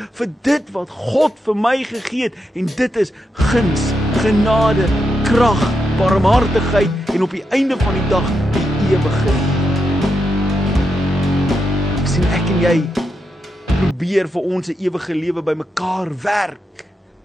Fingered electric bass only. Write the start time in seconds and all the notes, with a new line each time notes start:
3.40 C#1
4.12 D1
4.87 C#1
5.60 D1
6.08 C#1
6.34 E1
7.81 C#1
8.28 C#1
8.55 D1
9.28 F#1
10.01 G1
10.76 F#1
11.48 G1
11.95 F#1
12.22 A1
13.70 F#1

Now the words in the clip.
vir dit wat God vir my gegee het en dit is guns, genade, krag, barmhartigheid en op die einde van die dag die ewige lewe. Sien ek en jy probeer vir ons ewige lewe bymekaar werk